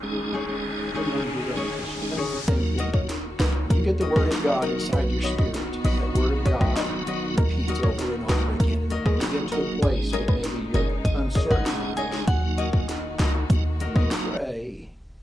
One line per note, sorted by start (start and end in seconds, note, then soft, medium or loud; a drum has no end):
0.00 2.45 D#3 medium
0.00 0.45 G#3 medium
0.00 0.45 C#4 medium
0.00 2.45 C#4 medium
0.00 0.45 D#4 medium
0.00 2.45 G#4 medium
0.00 0.45 G#4 loud
0.00 riser medium
0.33 0.54 D#4 medium
0.33 0.55 G#4 medium
0.33 0.55 C#5 medium
0.49 0.91 G#3 medium
0.49 0.91 C#4 medium
0.49 0.91 D#4 medium
0.49 0.91 G#4 medium
0.94 1.23 G#3 medium
0.94 1.23 C#4 medium
0.94 1.15 D#4 medium
0.94 1.23 D#4 medium
0.94 1.16 G#4 medium
0.94 1.23 G#4 medium
0.94 1.16 C#5 medium
1.55 1.70 G#3 medium
1.55 1.70 C#4 medium
1.55 1.77 D#4 medium
1.55 1.70 D#4 medium
1.55 1.77 G#4 medium
1.55 1.70 G#4 medium
1.55 1.77 C#5 medium
2.02 2.16 G#3 medium
2.02 2.16 C#4 medium
2.02 2.16 D#4 medium
2.02 2.16 G#4 medium
2.17 2.38 D#4 medium
2.17 2.38 G#4 medium
2.17 2.39 C#5 medium
2.48 3.36 D#2 loud
2.48 9.79 D#3 medium
2.48 2.90 F#3 medium
2.48 4.90 A#3 medium
2.48 2.90 A#3 medium
2.48 2.90 D#4 medium
2.48 9.79 F#4 loud
2.48 2.90 F#4 loud
2.48 2.68 A#4 loud
2.48 kick loud
2.48 closed hi-hat medium
2.78 2.99 F#4 medium
2.78 3.00 A#4 medium
2.78 3.00 D#5 medium
2.78 closed hi-hat medium
2.93 3.07 F#3 medium
2.93 3.07 A#3 medium
2.93 3.07 D#4 medium
2.93 3.08 F#4 medium
2.93 3.04 C#5 medium
2.93 kick loud
3.09 snare medium
3.09 closed hi-hat medium
3.39 3.66 C#2 medium
3.39 3.53 F#3 medium
3.39 3.53 A#3 medium
3.39 3.53 D#4 medium
3.39 3.60 F#4 medium
3.39 3.53 F#4 medium
3.39 3.55 A#4 medium
3.39 3.50 B4 medium
3.39 3.53 D#5 loud
3.39 snare loud
3.39 clap loud
3.39 closed hi-hat medium
3.55 muted nylon-string guitar stroke medium
3.70 4.09 D#2 loud
3.70 3.84 F#3 loud
3.70 3.84 A#3 medium
3.70 3.84 D#4 medium
3.70 3.84 F#4 loud
3.70 3.80 A#4 medium
3.70 kick loud
3.70 closed hi-hat loud
4.00 4.16 F#4 medium
4.00 4.15 A#4 medium
4.00 4.14 D#5 loud
4.00 closed hi-hat medium
4.16 4.29 D#2 medium
4.16 4.58 F#3 medium
4.16 4.58 A#3 medium
4.16 4.59 D#4 medium
4.16 4.59 F#4 medium
4.16 4.33 F#4 medium
4.16 4.26 G#4 medium
4.16 4.33 A#4 medium
4.16 4.32 D#5 medium
4.16 kick medium
4.16 cross-stick medium
4.32 snare loud
4.32 clap medium
4.32 closed hi-hat medium
4.62 4.90 F#3 medium
4.62 4.90 A#3 medium
4.62 4.90 D#4 medium
4.62 4.83 F#4 medium
4.62 4.90 F#4 medium
4.62 4.72 A#4 medium
4.62 4.83 A#4 medium
4.62 4.84 D#5 medium
4.62 closed hi-hat medium
4.92 5.81 B1 loud
4.92 5.35 F#3 medium
4.92 5.35 B3 medium
4.92 7.35 B3 medium
4.92 5.35 D#4 medium
4.92 5.35 F#4 loud
4.92 5.03 B4 loud
4.92 kick loud
4.92 closed hi-hat medium
5.23 5.44 F#4 medium
5.23 5.44 B4 medium
5.23 5.33 C#5 medium
5.23 5.45 D#5 medium
5.23 closed hi-hat medium
5.38 5.52 F#3 medium
5.38 5.52 B3 medium
5.38 5.52 D#4 medium
5.38 5.53 F#4 medium
5.38 5.49 D#5 medium
5.38 kick loud
5.54 snare medium
5.54 closed hi-hat medium
5.84 6.10 A#1 loud
5.84 5.98 F#3 medium
5.84 5.98 B3 medium
5.84 5.98 D#4 medium
5.84 6.05 F#4 medium
5.84 5.98 F#4 medium
5.84 5.99 B4 medium
5.84 5.95 D#5 medium
5.84 5.98 D#5 medium
5.84 closed hi-hat medium
5.99 muted nylon-string guitar stroke soft
6.15 6.54 B1 loud
6.15 6.29 F#3 loud
6.15 6.29 B3 medium
6.15 6.29 D#4 medium
6.15 6.29 F#4 loud
6.15 closed hi-hat loud
6.45 6.61 F#4 medium
6.45 6.60 B4 medium
6.45 6.56 C#5 medium
6.45 6.59 D#5 loud
6.45 kick loud
6.45 closed hi-hat medium
6.61 6.74 B1 medium
6.61 7.03 F#3 medium
6.61 7.03 B3 medium
6.61 7.03 D#4 medium
6.61 7.03 F#4 medium
6.61 6.78 F#4 medium
6.61 6.78 B4 medium
6.61 6.77 D#5 medium
6.61 kick medium
6.61 cross-stick medium
6.76 7.20 D#5 medium
6.76 snare loud
6.76 clap medium
6.76 closed hi-hat medium
7.06 7.35 F#3 medium
7.06 7.35 B3 medium
7.06 7.35 D#4 medium
7.06 7.28 F#4 medium
7.06 7.35 F#4 medium
7.06 7.28 B4 medium
7.06 7.29 D#5 medium
7.06 closed hi-hat medium
7.37 8.26 D#2 loud
7.37 7.80 F#3 medium
7.37 7.80 A#3 medium
7.37 9.80 A#3 medium
7.37 7.80 D#4 medium
7.37 7.80 F#4 loud
7.37 7.57 A#4 loud
7.37 kick loud
7.37 closed hi-hat medium
7.68 7.89 F#4 loud
7.68 7.89 A#4 loud
7.68 7.90 D#5 loud
7.68 closed hi-hat medium
7.83 7.97 F#3 medium
7.83 7.97 A#3 medium
7.83 7.97 D#4 medium
7.83 7.97 F#4 medium
7.83 7.93 C#5 medium
7.83 kick loud
7.99 snare medium
7.99 closed hi-hat medium
8.29 8.55 C#2 medium
8.29 8.43 F#3 medium
8.29 8.43 A#3 medium
8.29 8.43 D#4 medium
8.29 8.50 F#4 medium
8.29 8.43 F#4 medium
8.29 8.44 A#4 loud
8.29 8.39 B4 medium
8.29 8.43 D#5 loud
8.29 snare loud
8.29 clap medium
8.29 closed hi-hat medium
8.44 muted nylon-string guitar stroke soft
8.60 8.99 D#2 loud
8.60 8.74 F#3 loud
8.60 8.74 A#3 medium
8.60 8.74 D#4 medium
8.60 8.74 F#4 loud
8.60 8.70 A#4 medium
8.60 kick loud
8.60 closed hi-hat loud
8.90 9.06 F#4 medium
8.90 9.05 A#4 medium
8.90 9.04 D#5 loud
8.90 closed hi-hat medium
9.05 9.19 D#2 medium
9.05 9.48 F#3 medium
9.05 9.48 A#3 medium
9.05 9.48 D#4 medium
9.05 9.48 F#4 medium
9.05 9.23 F#4 medium
9.05 9.16 G#4 medium
9.05 9.23 A#4 medium
9.05 9.22 D#5 medium
9.05 kick medium
9.05 cross-stick loud
9.21 snare loud
9.21 clap medium
9.21 closed hi-hat medium
9.51 9.80 F#3 medium
9.51 9.80 A#3 medium
9.51 9.80 D#4 medium
9.51 9.72 F#4 medium
9.51 9.80 F#4 medium
9.51 9.62 A#4 medium
9.51 9.73 A#4 medium
9.51 9.73 D#5 loud
9.51 closed hi-hat medium
9.82 10.70 G#1 loud
9.82 12.25 C#3 medium
9.82 10.25 G#3 medium
9.82 12.25 G#3 medium
9.82 10.25 C#4 medium
9.82 12.25 D#4 medium
9.82 10.25 D#4 medium
9.82 9.92 G#4 loud
9.82 10.25 G#4 loud
9.82 kick loud
9.82 closed hi-hat medium
10.12 10.34 G#4 medium
10.12 10.23 A#4 medium
10.12 10.34 C#5 medium
10.12 10.35 D#5 medium
10.12 closed hi-hat medium
10.28 10.42 G#3 medium
10.28 10.42 C#4 medium
10.28 10.42 D#4 medium
10.28 10.42 G#4 medium
10.28 10.38 B4 medium
10.28 kick loud
10.44 snare medium
10.44 closed hi-hat medium
10.74 11.00 F#1 loud
10.74 10.88 G#3 medium
10.74 10.88 C#4 medium
10.74 10.88 D#4 medium
10.74 10.95 G#4 medium
10.74 10.88 G#4 medium
10.74 10.84 A#4 medium
10.74 10.89 C#5 medium
10.74 10.88 D#5 loud
10.74 closed hi-hat medium
10.89 muted nylon-string guitar stroke soft
11.05 11.44 G#1 loud
11.05 11.19 G#3 medium
11.05 11.19 C#4 medium
11.05 11.19 D#4 medium
11.05 11.19 G#4 loud
11.05 11.52 D#5 loud
11.05 kick loud
11.05 closed hi-hat loud
11.35 11.51 G#4 medium
11.35 11.50 C#5 medium
11.35 11.49 D#5 loud
11.35 kick loud
11.35 closed hi-hat medium
11.50 11.64 G#1 medium
11.50 11.93 G#3 medium
11.50 11.93 C#4 medium
11.50 11.93 D#4 medium
11.50 11.93 G#4 medium
11.50 11.68 G#4 medium
11.50 11.67 C#5 medium
11.50 11.67 D#5 medium
11.50 11.98 F#5 loud
11.50 kick medium
11.50 cross-stick medium
11.66 snare loud
11.66 clap medium
11.66 closed hi-hat medium
11.96 12.25 G#3 medium
11.96 12.25 C#4 medium
11.96 12.25 D#4 medium
11.96 12.18 G#4 medium
11.96 12.25 G#4 medium
11.96 12.18 C#5 medium
11.96 12.18 D#5 medium
11.96 12.28 G#5 loud
11.96 closed hi-hat medium
12.12 snare medium
12.27 13.15 D#2 loud
12.27 14.37 D#3 medium
12.27 12.70 F#3 medium
12.27 12.70 A#3 medium
12.27 14.37 A#3 medium
12.27 12.70 D#4 medium
12.27 14.37 F#4 medium
12.27 12.70 F#4 loud
12.27 12.59 F#5 loud
12.27 kick loud
12.27 closed hi-hat medium
12.58 12.79 F#4 medium
12.58 12.79 A#4 medium
12.58 13.77 D#5 medium
12.58 12.80 D#5 medium
12.58 closed hi-hat medium
12.73 12.87 F#3 medium
12.73 12.87 A#3 medium
12.73 12.87 D#4 medium
12.73 12.87 F#4 medium
12.73 kick loud
12.89 snare medium
12.89 closed hi-hat medium
13.19 13.45 C#2 loud
13.19 13.33 F#3 medium
13.19 13.33 A#3 medium
13.19 13.33 D#4 medium
13.19 13.40 F#4 medium
13.19 13.33 F#4 medium
13.19 13.34 A#4 medium
13.19 13.33 D#5 medium
13.19 snare loud
13.19 clap loud
13.19 closed hi-hat medium
13.34 muted nylon-string guitar stroke medium
13.50 13.89 D#2 loud
13.50 13.64 F#3 medium
13.50 13.64 A#3 medium
13.50 13.64 D#4 medium
13.50 13.64 F#4 loud
13.50 kick loud
13.50 closed hi-hat medium
13.80 13.96 F#4 medium
13.80 13.95 A#4 medium
13.80 13.94 D#5 medium
13.80 closed hi-hat medium
13.95 14.09 D#2 medium
13.95 14.37 F#3 medium
13.95 14.37 A#3 medium
13.95 14.37 D#4 medium
13.95 14.37 F#4 medium
13.95 14.13 F#4 medium
13.95 14.12 A#4 medium
13.95 14.12 D#5 medium
13.95 kick medium
13.95 cross-stick medium
14.11 snare loud
14.11 clap medium
14.11 closed hi-hat medium